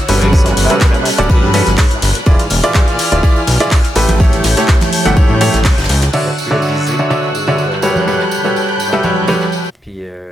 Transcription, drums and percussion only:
0.08 open hi-hat loud
0.08 ride medium
0.08 tambourine medium
0.22 closed hi-hat medium
0.22 tambourine soft
0.22 high conga medium
0.33 kick loud
0.33 ride medium
0.33 tambourine soft
0.46 snare soft
0.46 closed hi-hat medium
0.46 tambourine soft
0.57 open hi-hat loud
0.57 ride medium
0.57 tambourine medium
0.70 closed hi-hat medium
0.70 tambourine soft
0.81 kick loud
0.81 snare loud
0.81 clap loud
0.81 ride medium
0.81 tambourine medium
0.94 closed hi-hat soft
0.94 tambourine soft
1.05 open hi-hat loud
1.05 ride medium
1.05 tambourine medium
1.18 closed hi-hat medium
1.29 kick loud
1.29 ride medium
1.29 tambourine medium
1.29 high conga medium
1.42 tambourine soft
1.53 open hi-hat loud
1.53 ride medium
1.53 tambourine medium
1.53 high conga medium
1.66 snare soft
1.66 closed hi-hat medium
1.66 tambourine soft
1.78 kick medium
1.78 snare loud
1.78 clap loud
1.78 open hi-hat medium
1.78 ride medium
1.78 tambourine medium
1.91 closed hi-hat medium
1.91 tambourine soft
2.02 snare soft
2.02 open hi-hat loud
2.02 ride medium
2.02 tambourine medium
2.15 closed hi-hat medium
2.15 tambourine soft
2.26 kick loud
2.26 ride medium
2.26 tambourine soft
2.39 closed hi-hat medium
2.39 tambourine soft
2.50 open hi-hat medium
2.50 open hi-hat loud
2.50 tambourine medium
2.63 closed hi-hat medium
2.63 tambourine soft
2.74 kick loud
2.74 snare loud
2.74 clap loud
2.74 ride medium
2.74 tambourine soft
2.88 closed hi-hat soft
2.88 tambourine soft
2.99 snare soft
2.99 open hi-hat loud
2.99 ride medium
2.99 tambourine medium
3.11 closed hi-hat medium
3.11 tambourine soft
3.23 kick loud
3.23 ride medium
3.23 tambourine soft
3.36 ride soft
3.36 tambourine soft
3.47 open hi-hat loud
3.47 ride medium
3.47 tambourine medium
3.60 closed hi-hat medium
3.60 tambourine soft
3.71 kick loud
3.71 snare loud
3.71 clap loud
3.71 open hi-hat medium
3.71 ride medium
3.71 tambourine soft
3.84 snare soft
3.84 closed hi-hat medium
3.84 tambourine soft
3.95 open hi-hat medium
3.95 open hi-hat loud
3.95 tambourine medium
4.08 closed hi-hat medium
4.08 tambourine soft
4.08 high conga medium
4.20 kick loud
4.20 ride medium
4.20 tambourine soft
4.33 snare soft
4.33 closed hi-hat medium
4.33 tambourine soft
4.44 snare loud
4.44 open hi-hat loud
4.44 ride medium
4.44 tambourine medium
4.57 snare loud
4.57 closed hi-hat medium
4.57 ride medium
4.57 tambourine soft
4.68 kick loud
4.68 snare loud
4.68 clap loud
4.68 ride medium
4.68 tambourine medium
4.81 snare loud
4.81 closed hi-hat soft
4.81 ride medium
4.81 tambourine soft
4.81 high conga medium
4.93 open hi-hat loud
4.93 ride medium
4.93 tambourine medium
5.06 closed hi-hat medium
5.06 tambourine soft
5.16 kick loud
5.16 ride medium
5.16 tambourine soft
5.16 high conga loud
5.29 tambourine soft
5.41 open hi-hat loud
5.41 ride medium
5.41 tambourine medium
5.41 high conga medium
5.54 snare soft
5.54 closed hi-hat medium
5.54 tambourine soft
5.65 kick loud
5.65 snare loud
5.65 clap loud
5.65 open hi-hat medium
5.65 ride medium
5.65 tambourine soft
5.78 snare medium
5.78 closed hi-hat medium
5.78 ride medium
5.78 tambourine soft
5.84 snare medium
5.84 ride medium
5.89 snare loud
5.89 open hi-hat loud
5.89 ride medium
5.89 tambourine medium
6.01 snare loud
6.01 closed hi-hat medium
6.01 ride medium
6.01 tambourine soft
6.13 crash medium
6.13 ride medium
6.13 tambourine soft
6.26 tambourine soft
6.38 open hi-hat medium
6.38 tambourine medium
6.62 ride medium
6.62 tambourine medium
6.75 tambourine soft
6.86 snare soft
6.86 ride medium
6.86 tambourine medium
6.98 tambourine soft
7.10 ride medium
7.10 tambourine soft
7.22 ride soft
7.22 tambourine soft
7.35 ride medium
7.35 tambourine medium
7.47 tambourine soft
7.58 ride medium
7.58 tambourine soft
7.71 snare soft
7.71 tambourine soft
7.82 ride medium
7.82 tambourine medium
7.96 tambourine soft
7.96 high conga medium
8.08 ride medium
8.08 tambourine medium
8.20 snare soft
8.20 tambourine soft
8.31 ride medium
8.31 tambourine medium
8.44 tambourine soft
8.56 ride medium
8.56 tambourine soft
8.69 tambourine soft
8.80 ride medium
8.80 tambourine medium
8.92 tambourine soft
9.03 ride medium
9.03 tambourine soft
9.03 high conga medium
9.16 tambourine soft
9.28 ride medium
9.28 tambourine medium
9.28 high conga medium
9.41 snare soft
9.41 tambourine soft
9.52 ride medium
9.52 tambourine soft
9.66 tambourine soft

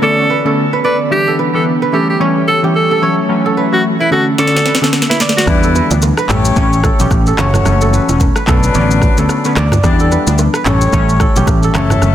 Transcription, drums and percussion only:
4.38 snare medium
4.47 snare medium
4.57 snare medium
4.66 snare medium
4.75 snare medium
4.84 snare medium
4.93 snare medium
5.02 snare medium
5.11 snare medium
5.20 snare medium
5.29 snare loud
5.38 snare medium
5.47 kick loud
5.47 cross-stick medium
5.47 low conga medium
5.47 shaker medium
5.63 shaker medium
5.75 low bongo medium
5.75 shaker medium
5.91 low bongo medium
5.91 shaker loud
6.02 high bongo medium
6.02 shaker medium
6.17 cross-stick loud
6.17 shaker medium
6.29 clap medium
6.29 mid tom medium
6.29 shaker medium
6.45 shaker medium
6.56 kick medium
6.56 low conga medium
6.56 shaker medium
6.73 shaker medium
6.84 kick loud
6.84 cross-stick loud
6.84 low bongo medium
6.84 shaker medium
7.00 high bongo medium
7.00 shaker loud
7.11 kick medium
7.11 cross-stick medium
7.11 high bongo medium
7.11 shaker medium
7.26 shaker soft
7.38 cross-stick medium
7.38 clap medium
7.38 high bongo medium
7.38 low conga medium
7.38 shaker medium
7.54 cross-stick medium
7.54 mid tom medium
7.54 low bongo medium
7.54 shaker medium
7.66 cross-stick medium
7.66 low conga medium
7.66 shaker medium
7.81 shaker medium
7.93 low bongo soft
7.93 shaker soft
8.09 low bongo medium
8.09 shaker loud
8.20 kick medium
8.20 high bongo medium
8.20 shaker medium
8.36 cross-stick loud
8.36 shaker medium
8.47 kick medium
8.47 clap medium
8.47 mid tom medium
8.47 shaker medium
8.63 shaker medium
8.75 low conga medium
8.75 shaker medium
8.91 shaker medium
9.02 kick loud
9.02 cross-stick medium
9.02 low bongo medium
9.02 shaker medium
9.18 high bongo medium
9.18 shaker loud
9.29 cross-stick medium
9.29 high bongo medium
9.29 shaker medium
9.45 shaker medium
9.56 cross-stick medium
9.56 clap medium
9.56 high bongo medium
9.56 low conga medium
9.56 shaker medium
9.72 cross-stick medium
9.72 mid tom medium
9.72 low bongo medium
9.72 shaker medium
9.84 kick loud
9.84 cross-stick medium
9.84 low conga medium
9.84 shaker medium
9.99 shaker medium
10.11 low bongo medium
10.11 shaker soft
10.27 low bongo medium
10.27 shaker loud
10.38 high bongo medium
10.38 shaker medium
10.54 cross-stick loud
10.54 shaker medium
10.65 clap loud
10.65 mid tom medium
10.65 shaker medium
10.81 shaker medium
10.93 kick medium
10.93 low conga medium
10.93 shaker medium
11.09 shaker medium
11.20 kick medium
11.20 cross-stick medium
11.20 low bongo medium
11.20 shaker medium
11.36 high bongo medium
11.36 shaker loud
11.47 kick medium
11.47 cross-stick medium
11.47 high bongo medium
11.47 shaker medium
11.63 shaker medium
11.74 cross-stick medium
11.74 clap medium
11.74 high bongo medium
11.74 low conga medium
11.74 shaker medium
11.90 cross-stick medium
11.90 mid tom medium
11.90 low bongo medium
11.90 shaker medium
12.02 cross-stick medium
12.02 low conga medium
12.02 shaker medium

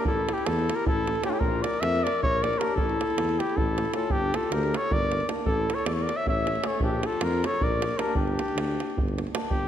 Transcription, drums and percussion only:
0.05 davul low loud
0.29 davul high medium
0.38 davul high soft
0.46 davul high medium
0.59 davul high soft
0.69 davul high medium
0.87 davul low loud
1.07 davul high medium
1.15 davul high soft
1.24 davul high medium
1.41 davul low medium
1.64 davul high medium
1.74 davul high soft
1.83 davul high medium
1.96 davul high soft
2.07 davul high medium
2.23 davul low medium
2.44 davul high medium
2.53 davul high soft
2.61 davul high medium
2.77 davul low medium
2.89 davul high soft
3.01 davul high medium
3.10 davul high soft
3.18 davul high medium
3.29 davul high soft
3.40 davul high medium
3.49 davul high soft
3.58 davul low loud
3.78 davul high medium
3.85 davul high soft
3.94 davul high medium
4.10 davul low medium
4.34 davul high medium
4.43 davul high soft
4.52 davul high medium
4.63 davul high soft
4.74 davul high medium
4.91 davul low loud
5.12 davul high medium
5.20 davul high soft
5.29 davul high medium
5.46 davul low medium
5.70 davul high medium
5.79 davul high soft
5.86 davul high medium
5.99 davul high soft
6.09 davul high medium
6.27 davul low medium
6.47 davul high medium
6.55 davul high soft
6.64 davul high medium
6.80 davul low medium
7.03 davul high medium
7.13 davul high soft
7.21 davul high medium
7.33 davul high soft
7.44 davul high medium
7.61 davul low medium
7.82 davul high medium
7.91 davul high soft
7.99 davul high medium
8.15 davul low loud
8.28 davul high soft
8.39 davul high medium
8.48 davul high soft
8.58 davul high medium
8.80 davul high medium
8.90 davul high soft
8.98 davul low loud
9.08 davul high soft
9.18 davul high medium
9.27 davul high soft
9.35 davul high medium
9.51 davul low medium

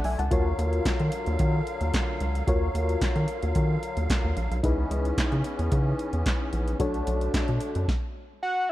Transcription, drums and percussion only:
0.04 open hi-hat medium
0.19 closed hi-hat medium
0.31 kick loud
0.31 closed hi-hat medium
0.59 closed hi-hat medium
0.73 closed hi-hat soft
0.85 kick loud
0.85 snare loud
0.85 clap medium
0.85 closed hi-hat loud
1.00 closed hi-hat soft
1.12 closed hi-hat medium
1.26 closed hi-hat soft
1.39 kick loud
1.39 closed hi-hat medium
1.67 closed hi-hat medium
1.81 closed hi-hat medium
1.94 kick loud
1.94 snare loud
1.94 clap medium
1.94 closed hi-hat loud
2.20 closed hi-hat medium
2.35 closed hi-hat medium
2.48 kick loud
2.48 closed hi-hat medium
2.75 closed hi-hat medium
2.89 closed hi-hat soft
3.01 kick loud
3.01 snare loud
3.01 clap medium
3.01 closed hi-hat loud
3.16 closed hi-hat soft
3.28 closed hi-hat medium
3.43 closed hi-hat medium
3.55 kick medium
3.55 closed hi-hat medium
3.83 closed hi-hat medium
3.97 closed hi-hat medium
4.10 kick loud
4.10 snare loud
4.10 clap medium
4.10 closed hi-hat medium
4.37 closed hi-hat medium
4.52 closed hi-hat medium
4.64 kick loud
4.64 closed hi-hat medium
4.91 closed hi-hat medium
5.05 closed hi-hat soft
5.18 kick loud
5.18 snare loud
5.18 clap medium
5.18 closed hi-hat loud
5.32 closed hi-hat soft
5.44 closed hi-hat medium
5.59 closed hi-hat medium
5.72 kick medium
5.72 closed hi-hat medium
5.99 closed hi-hat medium
6.13 closed hi-hat soft
6.26 kick loud
6.26 snare loud
6.26 clap medium
6.26 closed hi-hat loud
6.53 closed hi-hat medium
6.68 closed hi-hat medium
6.80 kick loud
6.80 closed hi-hat medium
6.94 closed hi-hat soft
7.07 closed hi-hat medium
7.21 closed hi-hat soft
7.34 kick loud
7.34 snare loud
7.34 clap medium
7.34 closed hi-hat loud
7.48 closed hi-hat soft
7.61 closed hi-hat medium
7.75 closed hi-hat medium
7.88 kick medium
7.88 snare medium

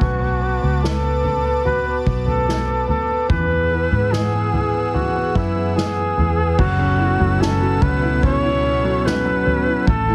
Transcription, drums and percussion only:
0.01 kick medium
0.01 floor tom medium
0.84 snare medium
1.24 floor tom medium
1.66 floor tom medium
2.07 kick medium
2.27 floor tom medium
2.49 snare medium
2.89 floor tom medium
3.30 kick medium
3.30 floor tom medium
3.91 floor tom medium
4.13 snare medium
4.53 floor tom medium
4.95 floor tom medium
5.35 kick medium
5.78 snare medium
6.18 floor tom medium
6.59 kick medium
6.59 floor tom loud
6.59 crash loud
7.20 floor tom medium
7.42 snare medium
7.82 kick loud
7.82 floor tom medium
8.23 kick loud
8.23 floor tom medium
9.07 snare medium
9.47 floor tom medium
9.87 kick loud
9.87 floor tom loud

